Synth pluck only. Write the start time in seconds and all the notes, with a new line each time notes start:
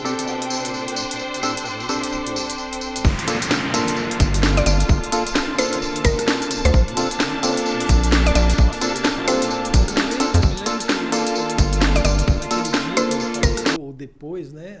4.57 D5
4.66 D5
5.59 C5
6.05 A#4
6.65 C5
8.27 D5
8.36 D5
9.28 C5
11.96 D5
12.05 D5
12.97 C5
13.43 A#4